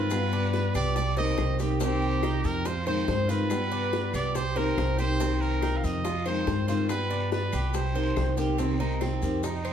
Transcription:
Already playing: upright bass G2, steel-string acoustic guitar D#3 C4, cuban tres F4, trumpet B4
0.10 steel-string acoustic guitar G3 B3 F4, high bongo, long guiro, claves, maracas
0.32 cuban tres D4, maracas
0.53 high bongo, short guiro, maracas
0.74 upright bass C2, cuban tres G4, trumpet D5, high bongo, short guiro, claves, maracas
0.96 trumpet D5, muted steel-string acoustic guitar stroke, high bongo, long guiro, maracas
1.17 steel-string acoustic guitar D#3 A#3 C4 G4, cuban tres C5, trumpet D#5, high bongo, maracas
1.38 upright bass C2, steel-string acoustic guitar D#3 A#3 C4 G4, high bongo, low bongo, short guiro, claves, maracas
1.59 steel-string acoustic guitar D#3 A#3 C4 G4, cuban tres G4, high bongo, short guiro, maracas
1.80 steel-string acoustic guitar C3 D#3 A#3 C4 G4, cuban tres C4, trumpet G4, high bongo, long guiro, maracas
2.02 maracas
2.23 cuban tres D#4, high bongo, short guiro, claves, maracas
2.44 upright bass F2, trumpet A#4, short guiro, maracas
2.65 cuban tres F4, trumpet C5, muted steel-string acoustic guitar stroke, high bongo, long guiro, maracas
2.86 steel-string acoustic guitar D#3 G#3 C4 F4, cuban tres C5, trumpet C5, claves, maracas
3.07 upright bass G2, steel-string acoustic guitar D#3 G#3 C4 F4, high bongo, low bongo, short guiro, maracas
3.28 steel-string acoustic guitar D#3 G#3 C4 F4, cuban tres F4, trumpet B4, short guiro, maracas
3.50 steel-string acoustic guitar G3 B3 F4, high bongo, long guiro, claves, maracas
3.72 cuban tres D4, maracas
3.92 high bongo, short guiro, maracas
4.13 upright bass C2, cuban tres G4, trumpet D5, high bongo, short guiro, claves, maracas
4.35 trumpet C5, muted steel-string acoustic guitar stroke, high bongo, long guiro, maracas
4.56 steel-string acoustic guitar D#3 A#3 C4 G4, trumpet A#4, cuban tres C5, high bongo, maracas
4.77 upright bass C2, steel-string acoustic guitar D#3 A#3 C4 G4, high bongo, low bongo, short guiro, claves, maracas
4.98 steel-string acoustic guitar D#3 A#3 C4 G4, cuban tres G4, trumpet C5, high bongo, short guiro, maracas
5.20 steel-string acoustic guitar C3 D#3 A#3 C4 G4, cuban tres C4, high bongo, long guiro, maracas
5.41 trumpet A#4, maracas
5.62 cuban tres D#4, high bongo, short guiro, claves, maracas
5.77 trumpet F5
5.84 upright bass F2, trumpet D#5, short guiro, maracas
6.04 cuban tres F4, muted steel-string acoustic guitar stroke, high bongo, long guiro, maracas
6.26 steel-string acoustic guitar D#3 G#3 C4 F4, cuban tres C5, trumpet C5, claves, maracas
6.46 upright bass G2, steel-string acoustic guitar D#3 G#3 C4 F4, high bongo, low bongo, short guiro, maracas
6.68 steel-string acoustic guitar D#3 G#3 C4 F4, cuban tres F4, trumpet C5, short guiro, maracas
6.88 steel-string acoustic guitar G3 B3 F4, trumpet B4, high bongo, long guiro, claves, maracas
7.11 cuban tres D4, maracas
7.32 trumpet B4, high bongo, short guiro, maracas
7.53 upright bass C2, cuban tres G4, high bongo, short guiro, claves, maracas
7.73 trumpet C5, muted steel-string acoustic guitar stroke, high bongo, long guiro, maracas
7.94 steel-string acoustic guitar D#3 A#3 C4 G4, cuban tres C5, high bongo, maracas
8.16 upright bass C2, steel-string acoustic guitar D#3 A#3 C4 G4, high bongo, low bongo, short guiro, claves, maracas
8.37 steel-string acoustic guitar D#3 A#3 C4 G4, cuban tres G4, high bongo, short guiro, maracas
8.57 steel-string acoustic guitar C3 D#3 A#3 C4 G4, cuban tres C4, high bongo, long guiro, maracas
8.79 steel-string acoustic guitar A#3 C4 G4, cuban tres D#4, maracas
9.01 steel-string acoustic guitar D#3 A#3 C4 G4, cuban tres C4, high bongo, short guiro, claves, maracas
9.22 upright bass F2, steel-string acoustic guitar D#3 A#3 C4 G4, short guiro, maracas
9.43 cuban tres D#4, trumpet D#4, muted steel-string acoustic guitar stroke, high bongo, long guiro, maracas
9.65 cuban tres C4, claves, maracas

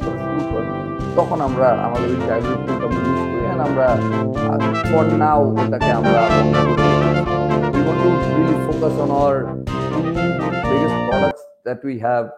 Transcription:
0.01 tuba C2, trombone section E3 C4, euphonium E4, woodwind section G4, cornet G4, concert bass drum, snare
0.25 french horn section C4 E4
0.38 snare
0.50 tuba G1, concert bass drum
0.74 french horn section C4 E4
0.99 tuba C2, concert bass drum, snare
1.23 french horn section C4 E4
1.46 tuba G1, euphonium G2, woodwind section C4, cornet G4, concert bass drum, snare
1.70 french horn section C4 E4
1.94 tuba F2, euphonium A2, woodwind section C4, cornet A4, concert bass drum, snare, crash
2.07 snare
2.18 euphonium A#2, trombone section F3 A3, french horn section A3 C4 F4, woodwind section D4, cornet A#4, snare
2.31 euphonium C3, woodwind section E4, cornet C5
2.43 tuba C2, euphonium D3, woodwind section F4, cornet D5, concert bass drum, snare
2.67 euphonium C3, trombone section F3 A3, french horn section A3 C4 F4, woodwind section E4, cornet C5, snare
2.79 euphonium D3, woodwind section F4, cornet D5
2.90 tuba F2, euphonium C3, woodwind section F4, cornet C5, concert bass drum, snare
3.03 snare
3.15 trombone section F3 A3, french horn section A3 C4 F4, snare
3.39 tuba C2, concert bass drum
3.63 euphonium A#2, trombone section F3 A3, french horn section A3 C4 F4, woodwind section D4, cornet A#4, snare
3.87 tuba A2, euphonium C3, woodwind section F4, cornet C5, concert bass drum, snare, crash
4.00 snare
4.10 euphonium C3, trombone section F3 A3, french horn section F3 C4 F4, woodwind section E4, cornet C5, snare
4.35 tuba A2, euphonium D3, woodwind section F4, cornet D5, concert bass drum, snare
4.59 euphonium C3, trombone section F3 A3, french horn section F3 C4 F4, woodwind section E4, cornet C5, snare
4.72 euphonium E3, woodwind section G4, cornet E5
4.83 tuba A2, euphonium F3, woodwind section A4, cornet F5, concert bass drum, snare
4.96 snare
5.07 trombone section F3 A3, french horn section F3 C4 F4, snare
5.32 tuba A2, concert bass drum
5.55 trombone section F3 A3, french horn section F3 C4 F4, snare
5.81 tuba D2, french horn section F3 A3 F4, euphonium A3, woodwind section D5, cornet A5, concert bass drum, snare, crash
5.93 snare
6.03 trombone section F3 A3, euphonium G3, woodwind section A#4, cornet G5, snare
6.16 euphonium F3, woodwind section A4, cornet F5
6.27 tuba D2, euphonium E3, woodwind section G4, cornet E5, concert bass drum, snare
6.52 euphonium D3, trombone section F3 A3, woodwind section F4, cornet D5, snare
6.65 euphonium C3, woodwind section E4, cornet C5
6.77 tuba D2, euphonium D3, french horn section F3 A3 F4, woodwind section F4, cornet D5, concert bass drum, snare
6.89 snare
7.00 euphonium E3, trombone section F3 A3, woodwind section G4, cornet E5, snare
7.12 euphonium F3, woodwind section A4, cornet F5
7.25 tuba D2, euphonium D3, french horn section F3 A3 F4, woodwind section F4, cornet D5, concert bass drum
7.49 euphonium C3, trombone section F3 A3, woodwind section E4, cornet C5, snare
7.61 euphonium A#2, woodwind section D4, cornet A#4
7.73 tuba C2, euphonium C3, french horn section F3 A3 F4, woodwind section F4, cornet C5, concert bass drum, snare, crash
7.85 snare
7.98 trombone section F3 A3, snare
8.22 tuba C2, concert bass drum, snare
8.46 trombone section F3 A3, snare
8.70 tuba C2, french horn section G3 C4 E4, concert bass drum, snare
8.96 trombone section E3 C4
9.18 tuba C2, concert bass drum, snare
9.43 trombone section E3 C4
9.67 tuba C2, euphonium C3, woodwind section D#4, cornet C5, concert bass drum, snare, crash
9.80 snare
9.91 euphonium D3, french horn section F3 A3 D#4, trombone section F3 D#4, woodwind section F4, cornet D5, snare
10.03 euphonium D#3, woodwind section G4, cornet D#5
10.14 tuba C2, euphonium F3, woodwind section A4, cornet F5, concert bass drum, snare
10.39 euphonium D#3, french horn section F3 A3 D#4, trombone section F3 D#4, woodwind section G4, cornet D#5, snare
10.50 euphonium F3, woodwind section A4, cornet F5
10.63 tuba A#1, euphonium A#3, woodwind section D5, cornet A#5, concert bass drum, snare
10.76 snare
10.88 trombone section F3 D4, french horn section F3 A#3 D4, snare
11.11 tuba F2, euphonium G3, woodwind section A#4, cornet G5, concert bass drum

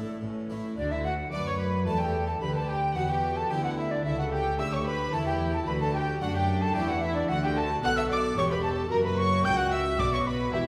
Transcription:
Already playing: harpsichord A2 A3 D4 E4, viola section A3, violin section E4, flute A4
0.21 double bass section A1, harpsichord A2, cello section A2, viola section E3, violin section C#4 A4
0.49 double bass section A1, harpsichord A2 A3 C#4 E4, cello section A2, viola section A3, violin section E4
0.77 double bass section D2, harpsichord D3, cello section D3, violin section D4 D5, viola section F#4, flute D5
0.91 violin section E4 E5, flute E5
1.04 violin section F#4 F#5, flute F#5
1.31 double bass section F#2, harpsichord F#3 A3 D4 F#4, cello section F#3, viola section B4, violin section D5 D6, flute D6
1.46 violin section C#5 C#6, flute C#6
1.59 violin section B4 B5, flute B5
1.86 double bass section E2, harpsichord E3 A3 D4 F#4, cello section E3, violin section A4 A5, viola section A4, flute A5
2.00 violin section G4 G5, flute G5
2.27 violin section A4 A5, flute A5
2.41 double bass section D2, cello section D3, harpsichord D3, viola section G4, violin section B4 B5, flute B5
2.55 violin section A4 A5, flute A5
2.69 violin section G4 G5, flute G5
2.95 double bass section E2, cello section E3, harpsichord E3 B3 E4, viola section F#4, violin section F#4 F#5, flute F#5
3.09 violin section G4 G5, flute G5
3.36 violin section A4 A5, flute A5
3.50 double bass section D2, cello section D3, harpsichord D3 B3 E4, viola section E4, violin section G4 G5, flute G5
3.63 violin section F#4 F#5, flute F#5
3.77 violin section E4 E5, flute E5
3.91 violin section D4 D5, flute D5
4.04 double bass section C#2, cello section C#3, harpsichord C#3, violin section E4 E5, viola section A4, flute E5
4.19 violin section F#4 F#5, flute F#5
4.31 violin section G4 G5, flute G5
4.58 double bass section D2, harpsichord D3 A3 E4, cello section D3, viola section G4, violin section E5 E6, flute E6
4.71 violin section C#5 C#6, flute C#6
4.86 violin section B4 B5, flute B5
5.13 double bass section E2, harpsichord E3 A3 E4, cello section E3, viola section E4, violin section A4 A5, flute A5
5.26 violin section G4 G5, flute G5
5.54 violin section A4 A5, flute A5
5.67 double bass section D2, harpsichord D3, cello section D3, viola section F#4, violin section B4 B5, flute B5
5.80 violin section A4 A5, flute A5
5.94 violin section G4 G5, flute G5
6.21 double bass section F#2, cello section F#3, harpsichord F#3 A3 D4 F#4, viola section D4, violin section F#4 F#5, flute F#5
6.34 violin section G4 G5, flute G5
6.62 violin section A4 A5, flute A5
6.74 double bass section E2, harpsichord E3 A3 D4 F#4, cello section E3, viola section E4, violin section G4 G5, flute G5
6.88 violin section F#4 F#5, flute F#5
7.01 violin section E4 E5, flute E5
7.14 violin section D4 D5, flute D5
7.29 double bass section D2, harpsichord D3, cello section D3, viola section F#4, violin section F#4 F#5, flute F#5
7.42 violin section G4 G5, flute G5
7.55 violin section A4 A5, flute A5
7.83 double bass section B1, harpsichord B2 B3 D4 F#4, cello section B2, viola section A4, violin section F#5 F#6, flute F#6
7.96 violin section E5 E6, flute E6
8.10 violin section D5 D6, flute D6
8.37 double bass section E1, cello section E2, harpsichord E2 C#4 G4, viola section G4, violin section C#5 C#6, flute C#6
8.51 violin section B4 B5, flute B5
8.63 violin section A4 A5, flute A5
8.90 double bass section F#1, harpsichord F#2, cello section F#2, viola section F#4, violin section A#4 A#5, flute A#5
9.04 violin section B4 B5, flute B5
9.18 violin section C#5 C#6, flute C#6
9.45 cello section C#2, double bass section C#2, harpsichord C#2 A#3 E4 F#4, violin section G5 G6, flute G6
9.58 violin section F#5 F#6, flute F#6
9.72 violin section E5 E6, flute E6
9.99 double bass section B1, harpsichord B2 B3 D4 F#4, cello section B2, viola section F#4, violin section D5 D6, flute D6
10.13 violin section C#5 C#6, flute C#6
10.27 violin section B4 B5, flute B5
10.53 double bass section E1, harpsichord E2, cello section E2, violin section E4 E5, viola section G4, flute E5

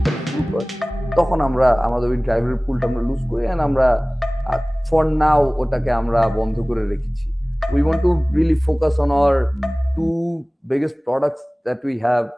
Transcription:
Already playing: synth texture G3 G4
0.05 snare
0.27 snare, closed hi-hat
0.39 low conga
0.48 high conga
0.60 closed hi-hat
0.69 closed hi-hat
0.82 low woodblock
0.90 wobble bass E1
1.12 low woodblock
2.82 low woodblock
4.22 low woodblock
4.52 low woodblock
6.23 low woodblock
7.62 low woodblock
7.71 wobble bass C2
7.93 low woodblock
9.63 low woodblock

